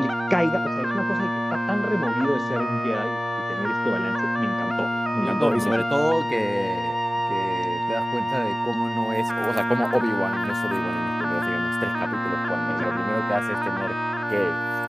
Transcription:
0.00 14.88 A#2 medium
0.00 9.30 A#3 medium
0.09 0.20 F5 medium
0.09 0.13 G5 medium
0.20 0.28 G5 medium
0.28 0.66 F5 medium
0.66 0.84 D#5 medium
0.84 0.91 C5 loud
0.91 0.98 D5 medium
0.98 1.19 C5 medium
1.19 1.51 D5 medium
1.51 2.03 C5 medium
1.51 1.55 F5 medium
2.03 2.07 D5 medium
2.07 2.21 A#4 medium
2.21 2.56 D5 medium
2.21 2.24 F5 medium
2.56 2.95 D#5 medium
2.56 2.60 F5 medium
2.95 3.65 D5 medium
3.65 4.15 A#4 loud
4.15 4.35 C5 medium
4.15 4.19 D5 medium
4.35 4.71 D5 loud
4.71 5.06 F5 medium
5.06 5.51 D#5 loud
5.51 5.58 D#5 medium
5.51 5.55 F5 medium
5.58 5.72 D5 loud
5.72 5.76 G5 loud
5.76 6.12 F5 loud
6.12 9.30 A#5 medium
9.30 9.84 A#3 medium
9.84 9.91 C4 medium
9.91 9.95 F4 medium
9.95 10.01 D#4 medium
10.01 10.33 D4 medium
10.33 10.44 F4 medium
10.33 10.36 G4 medium
10.44 10.50 D#4 medium
10.50 10.72 F4 medium
10.72 11.21 D#4 medium
11.21 11.42 D4 medium
11.21 11.24 F4 medium
11.42 11.95 F4 medium
11.95 12.06 D#4 medium
12.06 12.13 D4 medium
12.13 12.45 C4 loud
12.45 12.80 D4 medium
12.45 12.48 F4 medium
12.79 12.84 F4 medium
12.84 12.91 C4 medium
12.91 12.97 A#3 medium
12.97 13.35 C4 medium
13.35 13.54 A#3 medium
13.54 13.61 D4 medium
13.61 13.67 D#4 medium
13.67 13.76 D4 medium
13.76 13.81 G4 medium
13.81 13.88 F4 medium
13.88 14.14 D#4 medium
14.14 14.23 D#4 medium
14.14 14.17 F4 medium
14.23 14.88 D4 medium

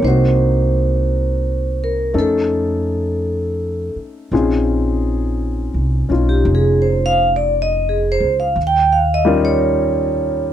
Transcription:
0.00 2.11 C2 medium
0.00 2.12 A#3 soft
0.00 2.14 C4 soft
0.04 2.13 D#4 soft
0.04 2.18 F#4 soft
0.04 1.85 C5 medium
1.84 2.18 A#4 medium
2.13 3.91 F2 medium
2.13 4.31 A3 soft
2.13 4.31 C#4 soft
2.13 4.32 D#4 soft
2.13 4.32 A4 soft
2.19 3.94 A4 medium
3.96 muted upright bass stroke soft
4.32 5.71 A#1 medium
4.32 8.57 C4 soft
4.32 6.07 C#4 soft
4.32 6.09 D#4 soft
4.32 6.10 F4 soft
4.32 8.57 G#4 medium
5.74 6.07 C2 medium
6.09 6.43 B1 medium
6.09 8.56 C#4 soft
6.09 8.57 D#4 soft
6.09 8.57 F4 soft
6.29 6.46 G4 medium
6.45 8.17 F1 medium
6.55 6.84 G#4 medium
6.82 7.15 C5 medium
7.06 7.28 F5 medium
7.36 7.52 D5 medium
7.62 7.91 D#5 medium
7.89 8.22 G#4 soft
8.12 8.34 C5 medium
8.20 8.54 C#2 medium
8.40 8.56 F5 medium
8.56 10.53 D#2 medium
8.67 8.96 G5 medium
8.93 9.26 F5 medium
9.14 9.37 D#5 medium
9.25 10.53 G3 medium
9.25 10.53 C#4 medium
9.25 10.53 D#4 soft
9.25 10.53 F4 soft
9.25 10.53 A#4 medium
9.45 10.44 C#5 medium

